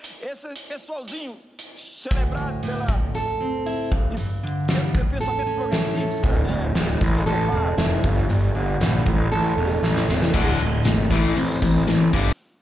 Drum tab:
CC |----------------|----------------|----------------|----------------|
HH |x---x---x---x---|o---o---o---o---|o---o---o---o---|o---o---o---o---|
SD |----------------|----------------|----o-------o---|----o-------o---|
BD |----------------|o-----o-------o-|------o---------|o-----o-------o-|

CC |----------------|x---------------|
HH |o---o---o-------|--x-x-x-x-x-x-x-|
SD |----o-------oooo|----o-------o---|
BD |------o---------|o-----o---o---o-|